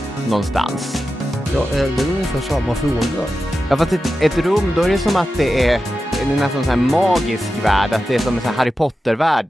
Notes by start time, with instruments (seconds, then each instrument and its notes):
Already playing: analog synth bass C#2, analog synth pad C#3 G#3 B3 D#4 F#4
0.04 closed hi-hat
0.17 analog synth bass C#3, analog synth lead B3, synth arpeggio sound C#4, open hi-hat
0.29 closed hi-hat
0.43 analog synth bass C#2, synth arpeggio sound F#4, kick, closed hi-hat
0.55 closed hi-hat
0.68 analog synth bass C#3, synth arpeggio sound C#4, closed hi-hat
0.81 analog synth bass C#3, snare, closed hi-hat
0.94 analog synth bass C#2, synth arpeggio sound B3, snare, closed hi-hat, high tom
1.08 closed hi-hat, high tom
1.20 analog synth bass C#3, synth arpeggio sound G#3, open hi-hat, mid tom
1.33 analog synth bass C#3, closed hi-hat, mid tom
1.45 analog synth bass D#2, synth arpeggio sound D#3, electric grand piano F#3 A#3 C#4 D#4, analog synth pad D#4 A#4 C#5, string machine F#4, analog synth lead F#4, kick, closed hi-hat, crash, sub drop, cabasa
1.72 analog synth bass D#1, synth arpeggio sound F#3, closed hi-hat, cabasa
1.85 cabasa
1.98 analog synth bass D#2, synth arpeggio sound A#3, snare, closed hi-hat, cabasa
2.23 analog synth bass D#1, electric grand piano F#3 A#3 C#4 D#4, synth arpeggio sound C#4, closed hi-hat, cabasa
2.37 cabasa
2.50 analog synth bass D#2, string machine D#4, analog synth lead D#4, synth arpeggio sound D#4, kick, closed hi-hat, cabasa
2.76 analog synth bass D#1, synth arpeggio sound C#4, closed hi-hat, cabasa
2.88 analog synth bass D#1, cabasa
3.01 analog synth bass D#2, synth arpeggio sound A#3, snare, closed hi-hat, cabasa
3.27 analog synth bass D#1, synth arpeggio sound F#3, string machine C#4, analog synth lead C#4, open hi-hat, cabasa
3.40 analog synth bass D#1, cabasa
3.53 analog synth bass D#2, synth arpeggio sound D#3, electric grand piano F#3 A#3 C#4 D#4, kick, closed hi-hat, cabasa
3.78 analog synth bass D#1, synth arpeggio sound F#3, closed hi-hat, cabasa
3.92 cabasa
4.04 analog synth bass D#2, synth arpeggio sound A#3, snare, closed hi-hat, cabasa
4.31 analog synth bass D#1, electric grand piano F#3 A#3 C#4 D#4, synth arpeggio sound C#4, string machine F4, analog synth lead F4, closed hi-hat, cabasa
4.44 cabasa
4.56 analog synth bass D#2, synth arpeggio sound D#4, kick, closed hi-hat, cabasa
4.82 analog synth bass D#1, synth arpeggio sound C#4, closed hi-hat, cabasa
4.95 analog synth bass D#1, snare, cabasa
5.08 analog synth bass D#2, synth arpeggio sound A#3, snare, closed hi-hat, cabasa
5.34 analog synth bass D#1, synth arpeggio sound F#3, open hi-hat, cabasa
5.47 analog synth bass D#1, cabasa
5.60 analog synth bass G#1, synth arpeggio sound D#3, electric grand piano F#3 G#3 B3 D#4, analog synth pad B3 G#4, analog synth lead G#4, string machine G#4, kick, closed hi-hat, cabasa
5.85 analog synth bass G#2, synth arpeggio sound F#3, closed hi-hat, cabasa
5.99 cabasa
6.12 analog synth bass G#1, synth arpeggio sound G#3, snare, closed hi-hat, cabasa
6.37 analog synth bass G#2, electric grand piano F#3 G#3 B3 D#4, synth arpeggio sound B3, closed hi-hat, cabasa
6.51 cabasa
6.63 analog synth bass G#1, synth arpeggio sound D#4, string machine F4, analog synth lead F4, kick, closed hi-hat, cabasa
6.89 analog synth bass G#2, synth arpeggio sound B3, closed hi-hat, cabasa
7.02 analog synth bass G#2, cabasa
7.15 analog synth bass G#1, synth arpeggio sound G#3, snare, closed hi-hat, cabasa
7.41 analog synth bass G#2, synth arpeggio sound F#3, string machine F#4, analog synth lead F#4, open hi-hat, cabasa
7.54 analog synth bass G#2, cabasa
7.67 analog synth bass G#1, synth arpeggio sound D#3, electric grand piano F#3 G#3 B3 D#4, kick, closed hi-hat, cabasa
7.93 analog synth bass G#2, synth arpeggio sound F#3, closed hi-hat, cabasa
8.06 cabasa
8.18 analog synth bass G#1, synth arpeggio sound G#3, snare, closed hi-hat, cabasa
8.44 analog synth bass G#2, electric grand piano F#3 G#3 B3 D#4, synth arpeggio sound B3, analog synth lead A#4, string machine A#4, closed hi-hat, cabasa
8.57 cabasa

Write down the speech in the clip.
någonstans? Ja, eh, det är väl ungefär samma fråga. Ja fast ett, ett, rum, då är det som att det är, en nästan så här magisk värld, att det är som en sån här Harry Potter-värld.